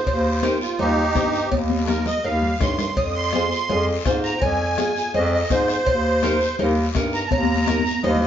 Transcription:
Already playing: C5
0.06 D#2, bombo low, cowbell, high conga, long guiro
0.42 D#4 G4 A#4, bombo rim, cowbell, high conga, short guiro
0.61 F4, short guiro
0.79 D#2 D#4 G4 C5, cowbell, high conga, low conga, long guiro
1.14 G2 D#4 G4 C5, bombo low, bombo rim, cowbell, high conga, short guiro
1.33 short guiro
1.52 D#2, bombo low, cowbell, high conga, long guiro
1.70 high conga
1.84 D#4 G4 A4, high conga
1.88 A#4, bombo rim, cowbell, short guiro
2.06 D#5, low conga, short guiro
2.24 D#2 D#4 G4 A#4 F5, cowbell, long guiro
2.42 low conga
2.60 G2 D#4 G4 C#5 C6, bombo low, bombo rim, cowbell, low conga, low timbale, short guiro
2.78 bombo rim, low conga, short guiro
2.97 F2 D#6, bombo low, cowbell, high conga, long guiro
3.15 C6
3.33 F4 G#4 C5, bombo rim, cowbell, high conga, short guiro
3.52 short guiro
3.69 F2 F4 G#4 D#5, cowbell, high conga, low conga, long guiro
4.05 G#2 F4 G#4 C5, bombo low, bombo rim, cowbell, high conga, low timbale, short guiro
4.24 A#5, short guiro
4.38 F2 G5, bombo low, cowbell, long guiro
4.42 G#5, high conga, low conga
4.77 F4 G#4 D#5, bombo rim, cowbell, high conga, short guiro
4.96 short guiro
5.14 F2 F4 G#4 C5 D#5, cowbell, high conga, low conga, long guiro
5.33 D#5
5.50 G#2 F4 G#4 C5, bombo low, bombo rim, cowbell, high conga, low timbale, short guiro
5.68 bombo rim, short guiro
5.86 D#2, bombo low, cowbell, high conga, long guiro
6.23 D#4 G4 A#4, bombo rim, cowbell, high conga, short guiro
6.41 short guiro
6.59 D#2 D#4 G4 A#4, cowbell, high conga, low conga, long guiro
6.95 G2 D#4 G4 A#4, bombo low, bombo rim, cowbell, high conga, short guiro
7.13 A#5, short guiro
7.27 A5, high conga
7.31 D#2 A#5, bombo low, cowbell, long guiro
7.43 high conga
7.55 high conga
7.67 D#4 G4 A#4, bombo rim, cowbell, high conga, short guiro
7.79 high conga
7.86 short guiro
8.03 D#2 D#4 G4 C5 D#5, cowbell, low conga, high timbale, long guiro
8.15 low conga
8.22 D#5, high timbale

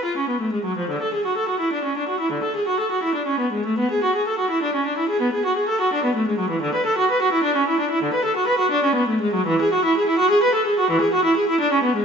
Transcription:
0.05 F4
0.17 C#4
0.29 B3
0.41 A3
0.53 G#3
0.65 F#3
0.78 F3
0.90 D3
1.02 A4
1.14 G#4
1.26 F#4
1.37 A4
1.49 F#4
1.60 E4
1.73 D4
1.85 C#4
1.97 D4
2.09 F#4
2.20 E4
2.32 D3
2.44 A4
2.56 G#4
2.68 F#4
2.80 A4
2.91 F#4
3.03 E4
3.15 D4
3.27 C#4
3.40 B3
3.52 G#3
3.66 A3
3.79 B3
3.91 G#4
4.04 F#4
4.16 G#4
4.28 A4
4.39 F#4
4.50 E4
4.63 D4
4.75 C#4
4.86 D4
4.98 E4
5.09 G#4
5.21 B3
5.33 G#4
5.45 F#4
5.57 G#4
5.69 A4
5.81 F#4
5.93 D4
6.04 B3
6.16 A3
6.28 G#3
6.39 F#3
6.50 E3
6.62 D3
6.75 B4
6.86 A4
6.98 F#4
7.11 B4
7.22 F#4
7.32 E4
7.43 D4
7.56 C#4
7.68 E4
7.80 D4
7.91 E4
8.03 D3
8.14 B4
8.25 A4
8.36 F#4
8.47 B4
8.59 F#4
8.71 D4
8.84 C#4
8.95 B3
9.08 A3
9.21 G#3
9.34 F#3
9.47 E3
9.61 G#4
9.73 F#4
9.85 E4
9.97 G#4
10.09 E4
10.19 F#4
10.30 G#4
10.43 B4
10.55 A4
10.67 G#4
10.79 F#4
10.90 E3
11.01 G#4
11.14 F#4
11.24 E4
11.37 G#4
11.49 E4
11.61 D4
11.73 C#4
11.84 B3
11.96 G#3

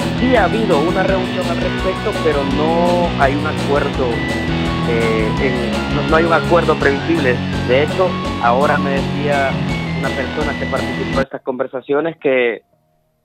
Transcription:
Already playing: E2 B2 E3 B3
0.00 E1, snare
0.17 E1 B2 E3 B5, kick
0.21 E2
0.26 tambourine
0.34 E1 F#5, kick, tambourine, crash
0.52 B1 E5, tambourine
0.61 tambourine
0.70 A#1 C#5, snare, tambourine, crash
0.88 F#5, kick, tambourine
0.98 tambourine
1.06 B1 B2 F#3, kick, crash
1.11 B3
1.24 G#2 A5, tambourine
1.41 B1, snare, tambourine, crash
1.60 B2 F#3 B3 F#5, kick, tambourine
1.65 B2
1.69 tambourine
1.78 B1 C#5, kick, tambourine, crash
1.87 tambourine
1.95 B1 F#5, tambourine
2.12 B1, snare, tambourine, crash
2.16 C#5
2.31 G#1 B4, kick, tambourine
2.49 B2 F#3 B4, kick, crash
2.54 B3
2.68 B1, tambourine
2.85 B1, snare, tambourine, crash
3.03 B1 F#3 B3, kick, tambourine
3.07 B2
3.12 tambourine
3.21 B1, kick, tambourine, crash
3.30 tambourine
3.39 F#2, tambourine
3.57 B1, snare, tambourine, crash
3.76 kick, tambourine
3.93 E1 E2 B2, kick, crash
3.97 E3
4.11 C#2 B5, tambourine
4.28 E1, snare, tambourine, crash
4.47 E2 B2 E3 F#5, kick, tambourine
4.51 E2
4.57 tambourine
4.65 E1 C#5, kick, tambourine, crash
4.83 E1 F#5, tambourine
5.00 E1 C#5, snare, tambourine, crash
5.10 tambourine
5.19 C2 B4, kick, tambourine
5.35 C#2 C#3 G#3 B5, kick, crash
5.40 C#4
5.46 tambourine
5.55 C#2 E5, tambourine
5.64 tambourine
5.73 C#2 F5, snare, tambourine, crash
5.89 C#2 G#3 C#4, kick
5.94 C#3
6.09 C#2, kick, tambourine, crash
6.18 tambourine
6.25 G#2, tambourine
6.43 C#2, snare, tambourine
6.53 tambourine
6.62 snare, tambourine
6.71 tambourine
6.79 F#1 F#2 C#3 F#5, kick, snare, crash
6.83 F#3
6.98 F#1 F#3 A5
7.02 C#3
7.15 F#1 F#2 C#3, snare, open hi-hat, tambourine
7.20 F#3
7.34 C#3 F#3
7.53 F#1 G5, kick, snare, open hi-hat
7.71 F#1 F#5
7.88 F#1 F#2 C#3 E5, snare, open hi-hat, tambourine
7.92 F#3
8.06 F#1 F#3 C#5
8.11 C#3
8.24 F#1 F#2 C#3 C#5, kick, snare, open hi-hat
8.28 F#3
8.42 F#1 F#3
8.46 C#3
8.60 F#1 F#2 C#3, snare, open hi-hat, tambourine
8.65 F#3
8.77 F#3
8.81 C#3
8.97 F#1, kick, snare, open hi-hat
9.15 F#1
9.32 F#1 F#2 C#3 F#3 C#6, snare, open hi-hat, tambourine
9.49 D#2 F#3
9.54 C#3
9.68 E1 E2 B2 C#6, kick, snare, open hi-hat
9.73 E3
9.85 E1 E3 C6
9.90 B2
10.03 E1 E2 B2 B5, snare, open hi-hat, tambourine
10.08 E3
10.22 B2 E3 F#5
10.41 E1 B5, kick, snare, open hi-hat
10.58 E1 B5
10.75 E1 E2 B2 E3, snare, open hi-hat, tambourine
10.93 E1 E3
10.98 B2
11.11 E1 E2 B2, kick, snare, open hi-hat
11.16 E3

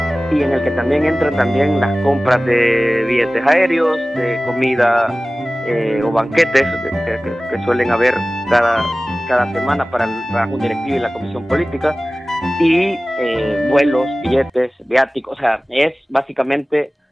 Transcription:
Already playing: E2 B3 E4 G4 E5
0.10 D5
0.15 C5
0.39 F2 A3 D4 A4 D5
1.01 E5
1.32 G2 B3 D4 G4 F5
1.95 D5
2.26 C3 C5
3.20 C4 E4 G4
3.84 D5
4.14 C3 C4 E4 G4 E5
4.45 B2
4.64 G5
4.77 A2 F5
4.95 A5
5.08 B2 D4 F4 G4 G5
5.25 F5
5.38 C3 F5
5.45 E5
5.70 D3 D5
5.88 B4
6.00 C3 C5
6.31 A2 E5
6.62 F2
6.92 E2 C4 E4 G4 D5
7.23 F2 C5
7.40 E5
7.54 G2 G5
7.85 F2 C4 F4 A4 A5
8.16 G2
8.46 F2 B5
8.61 D6
8.76 E2 C4 G4 A#4 C6
8.92 A#5
9.07 F2 A5
9.38 G2 G5
9.54 E5
9.68 F2 F5
9.99 A2 A5
10.30 G2
10.60 A2 C4 F4 A4 G5
10.89 F2 F5
11.20 G2
11.49 E2 C4 G4 C5 E5
11.81 G5
11.97 F5
12.12 G5
12.28 B5
12.42 F2 C4 F4 C5 A5
12.72 F5
13.03 E5 F5
13.34 D2 D4 F4 B4 E5
13.39 D5
13.94 F5
14.25 E2 B3 E4 G4 G5

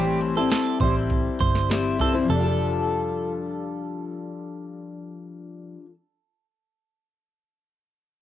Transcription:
Already playing: A1 A2 E3 G3 C4 E4 G4 C5
0.21 closed hi-hat
0.36 G3 C4 E4 A4 C5, closed hi-hat
0.50 A4, snare, closed hi-hat
0.64 closed hi-hat
0.80 A1 G3 C4 E4 C5, kick, closed hi-hat
1.10 kick, closed hi-hat
1.40 G1 C5, kick, closed hi-hat
1.55 snare
1.69 G3 C4 E4 C5, snare, closed hi-hat
1.98 G3 C4 E4 A4 C5, kick, closed hi-hat
2.14 G3 C4 E4 C5
2.24 F3
2.29 F1 G3 A4
2.35 D4
2.39 F4
2.44 A4

